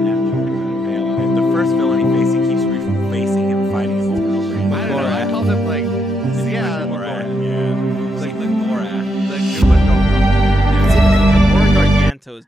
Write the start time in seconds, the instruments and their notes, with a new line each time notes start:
Already playing: cello section C3, ambient pad G3 C4 G4 C5, french horn section E4
0.32 cello section C3, french horn section E4
1.17 cello section C3
2.02 cello section C3
2.86 cello section G2, ambient pad G3 A#3 G4 D5, french horn section G3
3.71 cello section G2
4.12 french horn section E4
4.55 cello section G2, french horn section D4
5.40 cello section G2, french horn section A#3
6.24 cello section C3, ambient pad G3 C4 G4 E5, french horn section G3, reverse cymbal
7.09 cello section C3
8.35 cello section A3
8.78 cello section G3
9.62 double bass section G1, sub bass G1, cello section G2, ambient pad G3 A#3 G4 D5, viola section A#3 D4, violin section G4 G5, taiko, impact
10.89 violin section E5 E6, taiko
11.31 violin section D5 D6, taiko